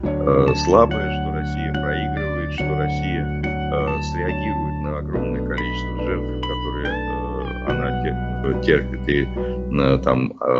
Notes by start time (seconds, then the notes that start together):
0.03 D2 D3 F#3 D4 C#5
0.48 A5
0.89 F#3 D4 C#5 F#5
1.74 F#3 D4 C#5 F#5
2.17 D5
2.58 D2 D3 F#3 D4 C#5 F#5
3.43 F#3 D4 C#5 F#5
3.87 A5
4.28 F#3 D4 C#5 A5
5.13 B1 B2 A3 D4 B4
5.58 B5
5.97 A3 D4 B4
6.43 B5
6.82 A3 D4 B4 A5
7.47 G5
7.67 B1 B2 G3 F#4 B4 F#5
8.52 G3 F#4 B4
9.35 G3 F#4 B4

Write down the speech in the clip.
э, слабая, что Россия проигрывает, что Россия Э, среагирует на огромное количество жертв, которые э, она терпит, и э, там